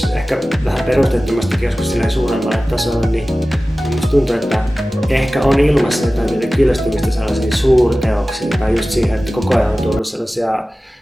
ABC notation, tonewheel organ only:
X:1
M:4/4
L:1/16
Q:"Swing 16ths" 1/4=120
K:F#mix
V:1 name="Tonewheel organ"
z3 [E,G,B,C] z8 z2 [F,A,CG]2- | [F,A,CG]3 [F,A,CD] z6 [F,A,CD] z4 z | z3 [F,A,^B,D] z8 z2 [E,G,=B,F]2- | [E,G,B,F]3 [E,G,B,D] z6 [E,G,B,D] z4 z |
z3 [E,G,B,C] z8 z2 [F,A,CG]2 |]